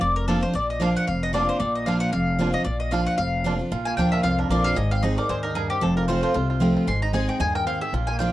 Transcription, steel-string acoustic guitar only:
0.01 0.52 F2 medium
0.28 0.42 F3 medium
0.28 0.42 A#3 medium
0.28 0.42 D4 medium
0.28 0.40 F4 medium
0.41 0.54 D4 medium
0.41 0.53 F4 medium
0.53 1.05 A#2 medium
0.80 1.06 F3 medium
0.80 1.06 A#3 medium
0.80 1.06 D4 medium
0.80 1.07 F4 medium
1.07 1.58 F2 medium
1.33 1.59 F3 medium
1.33 1.59 A#3 medium
1.33 1.59 D4 medium
1.33 1.60 F4 medium
1.60 2.11 A#2 medium
1.86 2.12 F3 medium
1.86 2.12 A#3 medium
1.86 2.12 D4 medium
1.86 2.13 F4 loud
2.13 2.63 F2 medium
2.39 2.53 F3 medium
2.39 2.53 A#3 loud
2.39 2.53 D4 loud
2.39 2.51 F4 medium
2.53 2.66 D4 soft
2.53 2.65 F4 medium
2.65 3.16 A#2 medium
2.91 3.17 F3 medium
2.91 3.17 A#3 medium
2.91 3.17 D4 medium
2.91 3.18 F4 medium
3.18 3.69 F2 loud
3.44 3.59 F3 medium
3.44 3.59 A#3 medium
3.44 3.59 D4 medium
3.44 3.58 F4 medium
3.59 3.72 D4 soft
3.59 3.71 F4 medium
3.72 4.22 A#2 loud
3.98 4.23 F3 medium
3.98 4.23 A#3 medium
3.98 4.24 D4 medium
3.98 4.24 F4 medium
4.24 4.74 F2 medium
4.51 4.76 F3 medium
4.51 4.76 A#3 medium
4.51 4.76 D4 medium
4.51 4.77 F4 medium
4.76 5.27 G#2 medium
5.03 5.17 G#3 medium
5.03 5.17 C4 medium
5.03 5.18 D#4 medium
5.03 5.16 G#4 loud
5.17 5.30 D#4 soft
5.17 5.29 G#4 medium
5.29 5.55 G#2 loud
5.55 5.81 G2 medium
5.81 6.32 F2 medium
6.08 6.33 F3 medium
6.08 6.34 A3 loud
6.08 6.34 C4 loud
6.08 6.34 F4 loud
6.34 6.85 C3 medium
6.60 6.86 F3 medium
6.60 6.86 A3 medium
6.60 6.87 C4 medium
6.60 6.87 F4 medium
6.87 7.38 G#2 medium
7.13 7.39 G#3 medium
7.13 7.39 C4 medium
7.13 7.39 D#4 medium
7.13 7.40 G#4 loud
7.40 7.65 G2 medium
7.67 7.92 G#2 medium
7.94 8.32 A#2 medium
8.20 8.32 F3 medium
8.20 8.32 A#3 medium
8.20 8.32 D4 loud
8.20 8.32 F4 medium

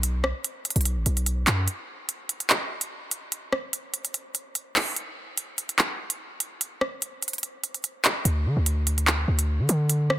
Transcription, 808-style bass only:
0.00 0.33 B1 loud
0.76 0.98 B1 loud
0.96 1.06 A1 loud
1.06 1.46 B1 loud
1.47 1.68 F#2 loud
8.25 8.47 D2 loud
8.46 8.56 D3 loud
8.57 9.25 D2 loud
9.28 9.61 D2 loud
9.59 9.69 D3 loud
9.69 10.19 D3 loud

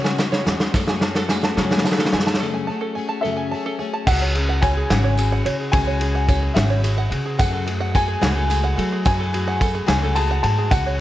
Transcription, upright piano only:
3.21 3.74 E5 loud
4.07 4.58 F#5 loud
4.62 5.69 G#5 loud
5.72 6.52 G#5 loud
6.54 7.07 E5 medium
7.39 7.91 F#5 medium
7.95 9.04 G#5 loud
9.06 9.86 G#5 loud
9.88 10.17 G#5 medium
10.15 10.41 A5 loud
10.43 10.72 A5 medium
10.71 11.00 F#5 loud

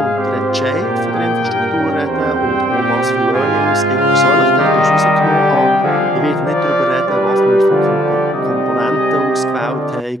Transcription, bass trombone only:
0.00 0.79 G#2 medium
0.82 1.44 A#2 medium
1.45 2.07 G2 medium
2.08 2.41 E2 medium
2.39 2.70 G2 medium
2.71 3.04 A#2 medium
3.02 3.33 C3 medium
3.33 3.95 G#2 medium
3.96 4.29 C#3 medium
4.28 4.59 C3 medium
4.59 5.20 D#3 loud
5.21 5.51 D3 loud
5.52 5.66 C3 loud
5.83 5.97 D3 loud
6.15 6.45 D#3 medium
6.46 6.86 F3 loud
7.08 7.67 G3 loud
7.71 8.32 D3 loud
8.33 8.96 C3 medium
8.97 9.59 C3 medium
9.60 9.90 D3 medium
9.92 10.01 D3 medium

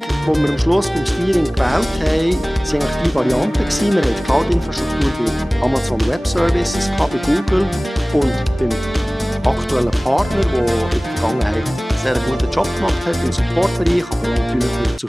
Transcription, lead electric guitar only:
0.00 0.25 A#4 medium
0.35 0.53 C5 medium
0.84 1.48 G4 medium
1.58 1.93 G3 medium
1.58 1.93 G4 medium
2.44 2.71 G3 medium
2.44 2.71 G4 medium
2.80 3.07 D#3 medium
2.80 3.07 D#4 medium
3.18 3.44 D3 medium
3.18 3.44 D4 medium
3.54 3.81 D3 medium
3.54 3.81 D4 medium
3.91 4.18 G3 medium
3.91 4.18 G4 medium
4.28 4.46 A3 medium
4.28 4.46 A4 medium
4.77 5.41 D#3 medium
4.77 5.41 D#4 medium
5.51 5.87 A#3 medium
5.51 5.87 A#4 medium
6.37 6.64 A#3 medium
6.37 6.64 A#4 medium
6.74 7.01 G3 medium
6.74 7.01 G4 medium
7.11 7.38 F3 medium
7.11 7.38 F4 medium
7.48 7.75 F3 medium
7.48 7.75 F4 medium
7.85 8.11 A#3 medium
7.85 8.12 A#4 medium
8.22 8.39 C4 medium
8.22 8.39 C5 medium
8.71 9.35 A3 medium
8.71 9.35 A4 medium
9.44 9.80 A3 medium
9.44 9.80 A4 medium
10.31 10.57 A3 medium
10.31 10.57 A4 medium
10.68 10.94 F3 medium
10.68 10.94 F4 medium
11.04 11.31 D#3 medium
11.04 11.31 D#4 medium
11.41 11.68 D#3 medium
11.41 11.68 D#4 medium
11.78 12.05 A3 medium
11.78 12.05 A4 medium
12.15 12.33 A#3 medium
12.15 12.33 A#4 medium
12.64 13.28 F3 medium
12.64 13.28 F4 medium
13.38 13.74 A#3 medium
13.38 13.74 A#4 loud
14.24 14.51 A#3 medium
14.24 14.51 A#4 medium
14.61 14.88 G3 medium
14.61 14.88 G4 loud

